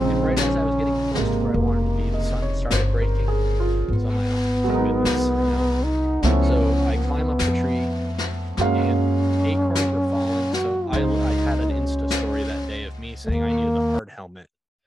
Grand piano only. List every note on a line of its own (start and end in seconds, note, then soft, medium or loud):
0.00 3.90 C#3 soft
0.00 3.86 F3 soft
0.00 1.12 G#3 soft
0.00 3.90 A4 soft
0.04 3.91 D#4 soft
1.14 3.89 C3 soft
1.14 3.88 G#3 soft
1.14 3.88 A#3 soft
2.14 2.49 D#5 soft
2.42 2.83 C#5 soft
2.73 3.27 C5 soft
3.02 3.51 A#4 soft
3.28 3.65 G#4 soft
3.60 4.00 F4 soft
4.64 6.21 F#3 medium
4.64 6.22 G#3 soft
4.70 6.24 B3 soft
4.70 6.24 A#4 soft
4.75 6.26 D#4 medium
6.24 8.58 F3 soft
6.24 8.58 A3 soft
6.24 8.59 B3 soft
6.24 8.59 C#4 soft
6.24 8.58 E4 soft
8.59 13.29 F#3 soft
8.59 10.91 G#3 soft
8.59 13.29 A#3 soft
8.59 13.29 C#4 soft
8.59 13.30 F5 medium
10.92 13.28 G#3 soft
10.92 13.29 C5 soft